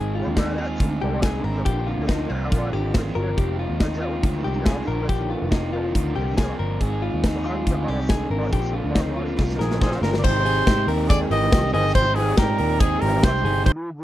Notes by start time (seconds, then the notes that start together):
Already playing: G#1 G#2 D#3 G#3 C4 D#4 G#4
0.15 F4
0.27 D#2
0.37 G#3 C4 D#4 G#4, kick, snare, closed hi-hat
0.58 G#3 C4 D#4 F4 G#4
0.80 D2 G#2 D#3 G#3 C4 D#4 G#4, kick, closed hi-hat
1.02 C2 G4
1.22 G#3 C4 D#4 G#4, kick, snare, closed hi-hat
1.44 G#1 A#4
1.65 A#1 A#2 D3 F3 A#3 C4 F4 G4, kick, closed hi-hat
1.86 F4
1.98 D2
2.07 F3 A#3 C4 D#4 F4, kick, snare, closed hi-hat
2.29 C2 F3 A#3 C4 F4
2.52 A#1 A#2 D3 F3 A#3 C4 F4, kick, closed hi-hat
2.73 G#1 G4
2.94 F3 A#3 C4 F4 G#4, kick, snare, closed hi-hat
3.15 G1 F3 A#3 C4 F4 A#4
3.37 F1 F2 C3 D#3 G#3 C4 F4 G4, kick, closed hi-hat
3.59 F4
3.69 D#2
3.78 D#3 G#3 C4 D#4 F4, kick, snare, closed hi-hat
4.01 D#3 G#3 C4 F4
4.23 D2 F2 C3 D#3 G#3 C4 F4, kick, closed hi-hat
4.44 C2 G4
4.65 D#3 G#3 C4 F4 G#4, kick, snare, closed hi-hat
4.87 A#1 A#2 D3 F3 A#3 C4 F4 A#4
5.09 G4, kick, closed hi-hat
5.30 F4
5.42 F1
5.51 F3 A#3 C4 D#4 F4, kick, snare, closed hi-hat
5.72 F3 A#3 C4 F4
5.95 D2 A#2 D3 F3 A#3 C4 F4, kick, closed hi-hat
6.16 C2 G4
6.37 F3 A#3 C4 F4 G#4, kick, snare, closed hi-hat
6.59 G1 A#4
6.80 G#1 G#2 D#3 G#3 C4 D#4 G#4, kick, closed hi-hat
7.02 F4
7.14 D#2
7.24 G#3 C4 D#4 G#4, kick, snare, closed hi-hat
7.45 G#3 C4 D#4 F4 G#4
7.66 D2 G#2 D#3 G#3 C4 D#4 G#4, kick, closed hi-hat
7.88 C2 G4
8.09 G#3 C4 D#4 G#4, kick, snare, closed hi-hat
8.30 G#1 A#4
8.52 A#1 A#2 D3 F3 A#3 C4 F4 G4, kick, closed hi-hat
8.73 F4
8.84 D2
8.95 F3 A#3 C4 D#4 F4, kick, snare, closed hi-hat
9.16 F3 A#3 C4 F4
9.38 C2 A#2 D3 F3 A#3 C4 F4, kick, snare
9.49 snare
9.59 A#1 G#2 G#4 A#4, snare
9.71 snare
9.81 G#2 F3 A#3 C4 F4 G#4 C5, kick, snare
9.92 snare
10.02 G1 A#2 F3 A#3 C4 F4 A#4, snare
10.14 D3, snare
10.18 D5
10.23 G#1 C3 G#3 C4 D#4 G4 C5, kick, crash
10.44 C4 D#4 G4 G#4, open hi-hat
10.66 G#2 G#3 C4 D#4 G4, kick, snare, hi-hat pedal, ride
10.87 D#2 C4 D#4 G4 A#4, open hi-hat
11.08 D3 G#3 C4 D#4 G4 G#4 D5, kick, hi-hat pedal, ride
11.30 G#1 D#3 G4 D#5, open hi-hat
11.51 C2 G#3 C4 D#4 G4, kick, snare, hi-hat pedal, ride
11.72 G1 D#3 C4 D#4 G4 G#4 D#5, open hi-hat
11.93 G#1 C3 G#3 C4 D#4 G4 C5, kick, hi-hat pedal, ride
12.14 G#2 C4 D#4 G4 G#4, open hi-hat
12.35 G#2 A#2 G#3 C4 D#4 G4 A#4, kick, snare, hi-hat pedal, ride
12.58 D#2 C4 D#4 G4 A#4, open hi-hat
12.79 G#2 G#3 C4 D#4 G4 G#4, kick, hi-hat pedal, ride
13.00 G#1 A#2 G4 A#4, open hi-hat
13.22 C2 C3 G#3 C4 D#4 G4 C5, kick, snare, hi-hat pedal, ride
13.44 G1 D#4 G4 G#4, open hi-hat
13.48 C4
13.64 G#1 C3 G#3 C4 C5, kick, hi-hat pedal, ride
13.68 D#4 G4